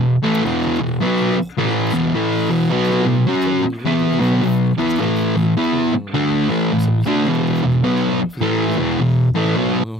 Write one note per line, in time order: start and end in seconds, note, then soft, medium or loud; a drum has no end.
0.00 0.15 E2 medium
0.00 0.15 B2 medium
0.23 0.43 A2 medium
0.23 0.43 E3 medium
0.23 0.44 A3 loud
0.43 0.78 E2 medium
0.43 0.78 B2 loud
0.43 0.79 E3 medium
0.80 0.97 E2 medium
0.80 0.97 B2 medium
1.01 1.35 B2 medium
1.01 1.36 F#3 medium
1.01 1.36 B3 loud
1.36 muted distorted electric guitar stroke soft
1.57 1.92 A2 medium
1.57 1.92 E3 medium
1.57 1.92 A3 medium
1.93 2.14 E2 medium
1.93 2.14 B2 medium
1.93 2.14 E3 medium
2.15 2.49 A2 medium
2.15 2.49 E3 medium
2.15 2.50 A3 medium
2.50 2.71 E2 medium
2.50 2.70 B2 medium
2.50 2.72 E3 loud
2.71 3.05 B2 medium
2.71 3.06 F#3 medium
2.71 3.06 B3 medium
3.07 3.24 B2 medium
3.07 3.24 F#3 medium
3.27 3.62 F#3 medium
3.27 3.63 C#4 medium
3.27 3.63 F#4 medium
3.64 muted distorted electric guitar stroke medium
3.85 4.19 E3 medium
3.85 4.20 B3 medium
3.85 4.20 E4 loud
4.20 4.41 B2 medium
4.20 4.41 F#3 medium
4.20 4.42 B3 medium
4.42 4.71 B2 medium
4.42 4.71 F#3 medium
4.78 4.99 E3 medium
4.78 5.00 B3 medium
4.78 5.00 E4 medium
5.00 5.34 A2 medium
5.00 5.34 E3 medium
5.00 5.35 A3 loud
5.36 5.53 A2 medium
5.36 5.53 E3 medium
5.57 5.92 E3 medium
5.57 5.92 B3 loud
5.57 5.92 E4 medium
5.94 muted distorted electric guitar stroke medium
6.14 6.49 D3 medium
6.14 6.49 A3 medium
6.14 6.49 D4 loud
6.49 6.71 A2 medium
6.49 6.71 E3 medium
6.49 6.71 A3 medium
6.72 7.00 A2 medium
6.72 7.00 E3 medium
7.06 7.27 D3 medium
7.06 7.28 A3 medium
7.06 7.28 D4 loud
7.28 7.62 E2 medium
7.28 7.62 B2 loud
7.28 7.63 E3 loud
7.63 7.81 E2 medium
7.63 7.81 B2 medium
7.83 8.19 B2 medium
7.83 8.19 F#3 medium
7.83 8.19 B3 loud
8.21 muted distorted electric guitar stroke medium
8.41 8.76 A2 medium
8.41 8.77 E3 loud
8.41 8.77 A3 medium
8.78 8.98 E2 loud
8.78 8.98 B2 medium
8.78 9.00 E3 loud
8.99 9.28 E2 medium
8.99 9.28 B2 medium
9.35 9.56 A2 medium
9.35 9.56 E3 medium
9.35 9.57 A3 loud
9.56 9.84 B2 loud
9.56 9.84 F#3 medium
9.56 9.84 B3 loud